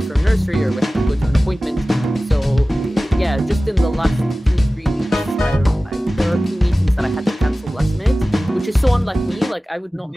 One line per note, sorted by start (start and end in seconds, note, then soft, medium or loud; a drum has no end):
0.00 0.06 C4 soft
0.00 0.07 F#4 soft
0.00 closed hi-hat medium
0.15 0.26 D#2 medium
0.15 kick medium
0.15 snare soft
0.15 closed hi-hat medium
0.27 0.40 F#2 loud
0.27 0.42 G#2 medium
0.27 0.42 D#3 medium
0.27 kick medium
0.27 closed hi-hat medium
0.27 muted conga soft
0.42 muted conga soft
0.53 0.67 G#2 loud
0.53 0.69 A#3 medium
0.53 0.69 C4 medium
0.53 0.69 F#4 medium
0.53 open hi-hat medium
0.68 0.74 C4 soft
0.68 0.75 F#4 soft
0.68 snare soft
0.68 high conga medium
0.81 snare loud
0.81 closed hi-hat medium
0.81 muted conga soft
0.95 1.06 G#1 loud
0.95 1.08 A#3 medium
0.95 1.08 C4 medium
0.95 1.08 F#4 loud
0.95 snare soft
0.95 muted conga soft
0.95 high conga medium
1.07 1.21 A#1 loud
1.07 closed hi-hat medium
1.22 1.33 C2 loud
1.22 1.35 G#2 medium
1.22 1.35 D#3 medium
1.22 closed hi-hat medium
1.22 low conga medium
1.35 1.48 C#2 loud
1.35 1.50 C#3 medium
1.35 1.50 G#3 medium
1.35 kick loud
1.35 closed hi-hat medium
1.35 low conga medium
1.50 1.55 D#4 soft
1.50 1.55 F4 soft
1.61 1.76 B3 medium
1.61 1.76 D#4 medium
1.61 1.76 F4 medium
1.61 muted upright bass stroke soft
1.61 closed hi-hat medium
1.77 1.89 C#3 medium
1.77 snare soft
1.77 high conga medium
1.89 2.12 B2 loud
1.89 2.03 C#3 medium
1.89 2.03 G#3 medium
1.89 snare loud
1.89 closed hi-hat medium
1.89 muted conga soft
2.03 2.15 B3 medium
2.03 2.15 D#4 medium
2.03 2.15 F4 medium
2.03 muted conga soft
2.03 high conga medium
2.15 2.22 D#4 soft
2.15 2.22 F4 soft
2.15 closed hi-hat medium
2.15 high conga medium
2.30 2.41 G#2 medium
2.30 kick medium
2.30 snare soft
2.30 closed hi-hat soft
2.42 2.56 B2 loud
2.42 2.57 C#3 medium
2.42 2.57 G#3 medium
2.42 closed hi-hat medium
2.42 muted conga soft
2.58 kick medium
2.69 2.83 C#3 loud
2.69 2.84 B3 medium
2.69 2.84 D#4 medium
2.69 2.84 F4 medium
2.69 snare soft
2.69 open hi-hat medium
2.84 2.89 D#4 soft
2.84 2.89 F4 medium
2.84 high conga medium
2.96 muted upright bass stroke soft
2.96 snare loud
2.96 closed hi-hat medium
2.96 muted conga soft
3.11 3.35 C#2 loud
3.11 3.23 B3 medium
3.11 3.23 D#4 medium
3.11 3.23 F4 loud
3.11 kick loud
3.11 snare soft
3.11 muted conga soft
3.11 high conga medium
3.24 3.38 C#3 medium
3.24 3.38 G#3 medium
3.24 closed hi-hat medium
3.38 3.50 B3 medium
3.38 3.50 D#4 medium
3.38 3.50 F4 medium
3.38 closed hi-hat medium
3.38 low conga medium
3.50 3.63 C#2 loud
3.50 3.65 C#3 medium
3.50 3.65 G#3 medium
3.50 closed hi-hat medium
3.50 muted conga soft
3.50 low conga medium
3.66 3.71 D#4 soft
3.66 3.71 F4 soft
3.66 muted conga soft
3.77 3.92 B3 medium
3.77 3.92 D#4 medium
3.77 3.92 F4 medium
3.77 muted upright bass stroke soft
3.77 kick medium
3.77 closed hi-hat medium
3.77 high conga soft
3.92 4.03 C#3 loud
3.92 snare soft
3.92 high conga medium
4.04 4.28 B2 loud
4.04 4.19 C#3 medium
4.04 4.19 G#3 medium
4.04 snare loud
4.04 closed hi-hat medium
4.04 muted conga soft
4.19 4.31 B3 medium
4.19 4.31 D#4 medium
4.19 4.31 F4 medium
4.19 muted conga soft
4.19 high conga medium
4.30 4.38 D#4 soft
4.30 4.37 F4 soft
4.30 closed hi-hat medium
4.30 high conga medium
4.46 4.56 G#2 medium
4.46 kick medium
4.46 snare soft
4.46 closed hi-hat soft
4.58 4.71 B2 medium
4.58 4.73 C#3 medium
4.58 4.73 G#3 medium
4.58 kick medium
4.58 closed hi-hat medium
4.58 muted conga soft
4.86 4.98 C#3 loud
4.86 5.00 B3 medium
4.86 5.00 D#4 medium
4.86 5.00 F4 medium
4.86 open hi-hat medium
5.00 5.05 D#4 soft
5.00 5.05 F4 soft
5.00 snare soft
5.00 high conga medium
5.12 5.25 G#1 medium
5.12 5.21 G#4 medium
5.12 5.21 B4 medium
5.12 5.21 D#5 loud
5.12 snare loud
5.12 closed hi-hat medium
5.26 5.38 B3 medium
5.26 5.38 D#4 medium
5.26 5.38 F4 loud
5.26 snare soft
5.26 high conga medium
5.39 5.52 F1 medium
5.39 5.56 G#4 loud
5.39 5.56 B4 loud
5.39 5.56 D#5 loud
5.39 closed hi-hat medium
5.52 5.66 F#1 medium
5.52 5.65 C#3 medium
5.52 5.65 G#3 medium
5.52 low conga medium
5.65 5.78 G#1 loud
5.65 5.80 G#2 medium
5.65 kick loud
5.65 closed hi-hat medium
5.65 low conga medium
5.81 5.85 C4 soft
5.81 5.85 F#4 soft
5.92 6.06 A#3 medium
5.92 6.06 C4 medium
5.92 6.06 F#4 medium
5.92 muted upright bass stroke medium
5.92 closed hi-hat medium
6.07 6.17 G#2 medium
6.07 snare soft
6.07 high conga medium
6.18 6.42 F#2 loud
6.18 6.34 G#2 medium
6.18 6.33 D#3 medium
6.18 snare loud
6.18 closed hi-hat medium
6.18 muted conga soft
6.32 6.45 A#3 medium
6.32 6.44 C4 medium
6.32 6.44 F#4 medium
6.32 muted conga soft
6.32 high conga medium
6.44 6.52 C4 soft
6.44 6.52 F#4 soft
6.44 closed hi-hat medium
6.44 high conga medium
6.61 6.71 D#2 medium
6.61 kick medium
6.61 snare soft
6.72 6.86 F#2 loud
6.72 6.87 G#2 medium
6.72 6.87 D#3 medium
6.72 closed hi-hat medium
6.72 muted conga soft
6.88 kick medium
6.88 muted conga soft
6.99 7.12 G#2 loud
6.99 7.14 A#3 medium
6.99 7.14 C4 medium
6.99 7.14 F#4 medium
6.99 snare soft
6.99 open hi-hat medium
7.14 7.19 C4 soft
7.14 7.19 F#4 medium
7.14 high conga medium
7.26 snare loud
7.26 closed hi-hat medium
7.26 muted conga soft
7.41 7.53 A#3 medium
7.41 7.53 C4 medium
7.41 7.53 F#4 medium
7.41 kick medium
7.41 snare soft
7.41 muted conga soft
7.41 high conga medium
7.53 closed hi-hat medium
7.67 7.79 G#2 medium
7.67 7.79 D#3 medium
7.67 closed hi-hat medium
7.67 low conga medium
7.79 7.93 G#1 loud
7.79 7.95 G#2 medium
7.79 7.95 D#3 medium
7.79 closed hi-hat loud
7.79 muted conga soft
7.79 low conga medium
7.94 8.00 C4 soft
7.94 8.00 F#4 soft
7.94 muted conga soft
8.06 8.21 A#3 medium
8.06 8.21 C4 medium
8.06 8.22 F#4 medium
8.06 muted upright bass stroke medium
8.06 kick medium
8.06 closed hi-hat medium
8.21 8.33 G#2 loud
8.21 snare soft
8.21 high conga medium
8.32 8.57 F#2 loud
8.32 8.49 G#2 medium
8.32 8.49 D#3 medium
8.32 snare loud
8.32 closed hi-hat medium
8.32 muted conga soft
8.48 8.60 A#3 medium
8.48 8.59 C4 medium
8.48 8.59 F#4 medium
8.48 high conga medium
8.59 8.67 C4 soft
8.59 8.67 F#4 medium
8.59 closed hi-hat medium
8.59 high conga medium
8.75 8.86 D#2 medium
8.75 kick medium
8.75 snare soft
8.75 closed hi-hat soft
8.86 9.00 F#2 loud
8.86 9.02 G#2 medium
8.86 9.02 D#3 medium
8.86 kick medium
8.86 closed hi-hat medium
8.86 muted conga soft
9.02 muted conga soft
9.14 9.28 G#2 loud
9.14 9.29 A#3 medium
9.14 9.28 C4 medium
9.14 9.29 F#4 medium
9.14 open hi-hat medium
9.28 9.34 C4 soft
9.28 9.35 F#4 soft
9.28 snare soft
9.28 high conga medium
9.41 snare loud
9.41 closed hi-hat medium